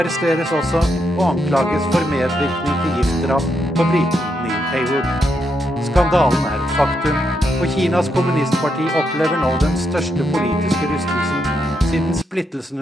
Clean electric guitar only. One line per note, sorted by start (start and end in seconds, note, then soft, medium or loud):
0.00 0.45 C3 medium
0.00 0.82 A3 medium
0.00 0.44 C4 medium
0.07 0.82 G4 medium
0.46 0.82 C4 medium
0.82 2.66 F2 medium
1.56 3.76 G#3 medium
1.92 2.66 C4 medium
2.29 3.03 F4 medium
2.67 3.03 C4 medium
3.04 4.87 E2 medium
3.76 5.23 G#3 medium
4.13 4.84 B3 medium
4.49 5.23 E4 medium
4.85 5.22 B3 medium
5.22 7.05 C#3 medium
5.95 7.42 G#3 medium
6.31 7.04 D#4 medium
6.69 7.42 E4 medium
7.06 7.42 D#4 medium
7.43 9.26 C3 medium
8.16 9.62 A3 medium
8.52 9.23 C4 medium
8.87 9.61 G4 medium
9.24 9.61 C4 medium
9.61 11.44 F2 medium
10.34 12.22 G#3 medium
10.71 11.44 C4 medium
11.08 11.81 F4 medium
11.45 11.81 C4 medium
11.81 12.22 E2 medium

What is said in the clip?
arresteres også og anklages for medvirkning til giftdrap på briten Neil Haywood. Skandalen er et faktum, og Kinas kommunistparti opplever nå den største politiske rystelsen siden splittelsen